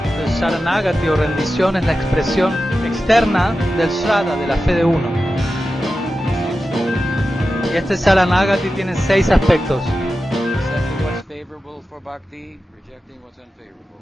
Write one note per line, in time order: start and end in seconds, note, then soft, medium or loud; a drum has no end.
0.00 0.24 G1 medium
0.00 0.25 G2 medium
0.00 0.25 D3 loud
0.00 0.25 G3 medium
0.00 0.25 B3 medium
0.00 0.26 D4 medium
0.00 0.25 F4 medium
0.00 0.23 A4 medium
0.04 0.26 E5 medium
0.04 kick loud
0.04 open hi-hat medium
0.23 0.48 D#3 medium
0.23 0.48 A#3 loud
0.23 1.06 C4 medium
0.23 1.07 D#4 medium
0.23 0.48 D#4 medium
0.23 1.07 G4 medium
0.23 1.07 A4 medium
0.27 0.47 D#2 loud
0.27 0.49 D5 loud
0.27 kick loud
0.27 open hi-hat soft
0.48 0.69 F1 medium
0.48 0.67 F2 medium
0.48 0.67 C3 medium
0.48 0.71 C5 loud
0.48 snare loud
0.48 open hi-hat medium
0.70 0.92 F1 medium
0.70 0.89 F2 medium
0.70 0.89 C3 medium
0.70 0.93 D5 loud
0.70 open hi-hat medium
0.92 1.14 F1 medium
0.92 1.14 F2 loud
0.92 1.15 C3 medium
0.92 1.15 F3 medium
0.92 1.15 C5 medium
0.92 kick loud
0.92 open hi-hat medium
1.15 1.36 G#1 loud
1.15 1.37 G#2 medium
1.15 1.36 D#3 medium
1.15 1.37 G#3 medium
1.15 1.38 C5 medium
1.15 kick loud
1.15 open hi-hat medium
1.36 1.58 B1 loud
1.36 1.59 B2 medium
1.36 1.59 F#3 medium
1.36 1.59 B3 loud
1.36 snare loud
1.36 open hi-hat medium
1.59 1.80 F1 medium
1.59 1.77 F2 medium
1.59 1.78 C3 medium
1.59 open hi-hat medium
1.82 2.24 C2 loud
1.82 2.26 C3 medium
1.82 2.26 G3 loud
1.82 2.26 C4 medium
1.82 2.23 D4 medium
1.82 2.24 E4 medium
1.82 2.24 G4 medium
1.82 2.23 A#4 medium
1.82 2.26 G5 loud
1.82 kick loud
1.82 open hi-hat medium
2.05 open hi-hat medium
2.26 2.48 D#2 loud
2.26 2.48 D#3 medium
2.26 2.48 A#3 loud
2.26 2.71 D4 medium
2.26 2.49 D#4 loud
2.26 2.71 E4 medium
2.26 2.70 G4 medium
2.26 2.72 A#4 medium
2.26 2.48 G5 loud
2.26 snare loud
2.26 open hi-hat medium
2.49 2.70 C2 medium
2.49 2.67 C3 medium
2.49 2.67 G3 medium
2.49 2.72 C5 loud
2.49 open hi-hat medium
2.69 2.92 A#1 medium
2.69 2.92 A#2 medium
2.69 2.92 F3 medium
2.69 2.92 A#3 medium
2.69 3.53 C4 medium
2.69 3.53 D#4 medium
2.69 3.53 G4 medium
2.69 2.93 G4 medium
2.69 3.54 A4 medium
2.69 kick loud
2.69 open hi-hat medium
2.92 3.14 F1 medium
2.92 3.10 F2 medium
2.92 3.11 C3 medium
2.92 3.16 F4 medium
2.92 open hi-hat medium
3.14 3.37 D#2 loud
3.14 3.34 D#3 medium
3.14 3.35 A#3 medium
3.14 3.37 D#4 medium
3.14 snare loud
3.14 open hi-hat medium
3.34 3.59 F1 loud
3.34 3.58 F2 loud
3.34 3.57 C3 loud
3.34 3.56 F3 loud
3.34 kick loud
3.39 open hi-hat medium
3.57 4.46 F2 loud
3.57 4.00 F3 medium
3.57 4.47 F3 medium
3.57 4.00 C4 medium
3.57 4.47 C4 medium
3.57 4.00 F4 medium
3.57 4.48 F4 loud
3.57 4.01 C5 medium
3.57 3.82 C5 medium
3.57 kick loud
3.57 open hi-hat medium
3.82 4.04 D5 medium
3.82 open hi-hat medium
4.02 4.48 F3 medium
4.02 4.48 C4 medium
4.02 4.48 F4 medium
4.02 4.49 C5 medium
4.02 4.26 E5 loud
4.02 snare loud
4.02 open hi-hat medium
4.26 5.13 F5 loud
4.26 open hi-hat medium
4.46 4.91 G1 medium
4.46 4.91 G2 medium
4.46 4.91 D3 medium
4.46 4.92 G3 medium
4.46 4.90 B3 medium
4.46 4.91 D4 medium
4.46 4.91 F4 medium
4.46 4.91 A4 medium
4.46 snare medium
4.71 high tom medium
4.91 5.35 F1 loud
4.91 5.37 F2 medium
4.91 5.34 C3 medium
4.91 5.35 F3 medium
4.91 5.35 C4 medium
4.91 5.35 F4 medium
4.91 5.35 C5 medium
4.91 mid tom medium
5.04 mid tom medium
5.15 5.39 E5 loud
5.15 floor tom loud
5.27 floor tom medium
5.35 5.80 C2 loud
5.35 5.80 C3 medium
5.35 5.81 G3 medium
5.35 5.77 A#3 medium
5.35 5.82 C4 medium
5.35 5.76 D4 medium
5.35 5.77 E4 medium
5.35 5.78 G4 medium
5.35 kick loud
5.35 crash loud
5.61 open hi-hat medium
5.77 6.03 D#3 medium
5.77 6.63 A#3 medium
5.77 6.03 A#3 medium
5.77 6.63 D4 medium
5.77 6.63 E4 medium
5.77 6.64 G4 medium
5.82 6.04 D#2 medium
5.82 6.05 D#4 loud
5.82 snare loud
5.82 open hi-hat medium
5.87 5.96 C6 loud
5.97 6.07 A5 medium
6.03 6.26 C2 medium
6.03 6.23 C3 medium
6.03 6.23 G3 medium
6.03 open hi-hat medium
6.09 6.18 G5 loud
6.19 6.29 A5 loud
6.24 6.49 F2 medium
6.24 6.48 F3 medium
6.24 6.48 C4 medium
6.24 6.49 F4 loud
6.24 kick loud
6.24 open hi-hat medium
6.33 6.42 G5 medium
6.43 6.52 E5 medium
6.49 6.71 C2 medium
6.49 6.68 C3 medium
6.49 6.68 G3 medium
6.49 6.63 D5 medium
6.49 open hi-hat medium
6.63 6.74 E5 medium
6.71 6.93 A#2 loud
6.71 6.93 A#3 medium
6.71 6.93 F4 medium
6.71 6.94 A#4 medium
6.71 snare loud
6.71 open hi-hat medium
6.75 6.85 D5 loud
6.87 6.94 C5 medium
6.92 7.37 C2 medium
6.92 7.37 C3 medium
6.92 7.38 G3 medium
6.92 7.38 C4 medium
6.92 7.82 C5 loud
6.92 kick loud
6.92 open hi-hat medium
7.14 7.39 A#3 medium
7.14 7.39 D4 medium
7.14 7.40 E4 medium
7.14 7.38 G4 medium
7.14 kick loud
7.18 open hi-hat medium
7.37 7.62 D#2 medium
7.37 7.61 D#3 medium
7.37 8.22 A3 medium
7.37 7.61 A#3 medium
7.37 8.22 C4 medium
7.37 7.61 D#4 medium
7.37 8.23 D#4 medium
7.37 8.22 G4 medium
7.37 kick loud
7.37 open hi-hat soft
7.61 7.83 F1 medium
7.61 7.80 F2 medium
7.61 7.80 C3 medium
7.61 snare loud
7.61 open hi-hat medium
7.83 8.06 F1 medium
7.83 8.02 F2 medium
7.83 8.02 C3 medium
7.83 open hi-hat medium
8.05 8.28 F1 medium
8.05 8.26 F2 medium
8.05 8.26 C3 medium
8.05 8.27 F3 medium
8.05 kick loud
8.05 open hi-hat medium
8.26 8.51 G#1 loud
8.26 8.50 G#2 medium
8.26 8.49 D#3 medium
8.26 8.50 G#3 medium
8.26 kick loud
8.26 open hi-hat medium
8.49 8.73 B1 loud
8.49 8.72 B2 medium
8.49 8.73 F#3 medium
8.49 8.74 B3 medium
8.49 open hi-hat medium
8.53 snare medium
8.72 8.96 F1 medium
8.72 8.92 F2 medium
8.72 8.92 C3 medium
8.72 open hi-hat medium
8.94 9.39 C2 loud
8.94 9.40 C3 medium
8.94 9.40 G3 medium
8.94 9.37 A#3 medium
8.94 9.41 C4 loud
8.94 9.38 D4 medium
8.94 9.38 E4 medium
8.94 9.39 G4 loud
8.94 kick loud
8.94 open hi-hat medium
9.20 open hi-hat medium
9.41 9.63 D#2 medium
9.41 9.62 D#3 loud
9.41 10.24 A#3 medium
9.41 9.63 A#3 loud
9.41 10.25 D4 medium
9.41 9.64 D#4 loud
9.41 10.24 E4 medium
9.41 10.25 A#4 medium
9.41 9.54 C6 loud
9.41 snare loud
9.41 open hi-hat medium
9.55 9.65 A5 loud
9.62 9.85 C2 medium
9.62 9.81 C3 medium
9.62 9.82 G3 medium
9.62 open hi-hat medium
9.67 9.77 G5 loud
9.78 9.88 A5 medium
9.85 10.07 F2 medium
9.85 10.08 F3 medium
9.85 10.08 C4 medium
9.85 10.09 F4 loud
9.85 kick medium
9.85 open hi-hat medium
9.90 9.99 G5 medium
10.00 10.10 E5 medium
10.08 10.29 C2 medium
10.08 10.27 C3 medium
10.08 10.27 G3 medium
10.08 10.21 D5 medium
10.08 open hi-hat medium
10.23 10.33 E5 medium
10.31 10.52 A#2 loud
10.31 10.53 A#3 medium
10.31 10.53 F4 medium
10.31 10.53 A#4 medium
10.31 snare loud
10.31 open hi-hat medium
10.35 10.44 D5 medium
10.44 10.53 C5 medium
10.53 10.96 C2 medium
10.53 10.97 C3 medium
10.53 10.98 G3 loud
10.53 10.98 C4 loud
10.53 11.22 C5 loud
10.53 kick loud
10.53 open hi-hat medium
10.74 11.16 A#3 medium
10.74 11.15 D4 medium
10.74 11.17 E4 medium
10.74 11.17 G4 medium
10.74 kick loud
10.74 open hi-hat medium
10.98 11.20 A#1 loud
10.98 11.20 A#2 medium
10.98 11.20 F3 medium
10.98 11.21 A#3 medium
10.98 kick loud
10.98 open hi-hat medium
11.16 11.22 A#3 medium
11.16 11.22 D4 medium
11.16 11.22 E4 medium
11.16 11.22 A#4 medium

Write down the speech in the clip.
Entonces, Saranagati o rendición es la expresión externa del Shraddha, de la fe de uno. Y este Saranagati tiene seis aspectos. Accepting what's favorable for bhakti, rejecting what's unfavorable.